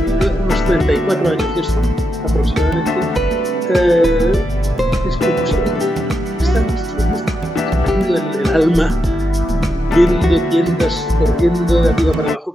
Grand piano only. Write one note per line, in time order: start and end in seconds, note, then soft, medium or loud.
0.00 0.46 G3 medium
0.00 0.47 D4 medium
0.00 0.48 A4 medium
0.00 0.48 B4 medium
0.00 0.49 E5 medium
0.50 0.76 G3 medium
0.50 0.77 D4 medium
0.50 0.77 A4 medium
0.50 0.77 B4 medium
0.50 0.78 E5 medium
0.78 2.82 D3 medium
0.78 2.82 D4 medium
0.78 2.83 F#4 medium
0.78 2.83 C5 medium
0.83 2.84 E5 medium
2.85 3.12 D3 medium
2.85 3.12 D4 medium
2.85 3.13 F#4 medium
2.85 3.13 C5 medium
2.85 3.13 E5 medium
3.13 5.17 G3 medium
3.13 5.18 D4 medium
3.13 5.18 A4 medium
3.13 5.19 D5 medium
3.18 5.19 E5 medium
5.21 5.47 E3 medium
5.21 5.48 D4 medium
5.21 5.48 F#4 medium
5.21 5.48 G4 medium
5.21 5.49 E5 medium
5.49 7.53 E3 medium
5.49 7.54 G3 medium
5.49 7.53 D4 medium
5.49 7.54 F#5 medium
5.54 7.55 E5 medium
7.56 7.82 E3 medium
7.56 7.83 D4 medium
7.56 7.83 F#4 medium
7.56 7.83 G4 medium
7.56 7.84 E5 medium
7.84 9.88 G3 medium
7.84 9.88 D4 medium
7.84 9.89 A4 medium
7.84 9.90 B4 medium
7.89 9.90 E5 medium
9.91 10.18 G3 medium
9.91 10.18 D4 medium
9.91 10.18 A4 medium
9.91 10.19 B4 medium
9.91 10.19 E5 medium
10.19 12.23 D3 medium
10.19 12.24 D4 medium
10.19 12.24 F#4 medium
10.19 12.25 C5 medium
10.24 12.25 E5 medium
12.26 12.37 D3 medium
12.26 12.37 D4 medium
12.26 12.37 F#4 medium
12.26 12.37 C5 medium
12.26 12.37 E5 medium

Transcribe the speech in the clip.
debe hacer unos 34 años de esto, aproximadamente, eh, les propuse, oye, estamos, hemos perdido el, alma viendo tiendas, corriendo de arriba para abajo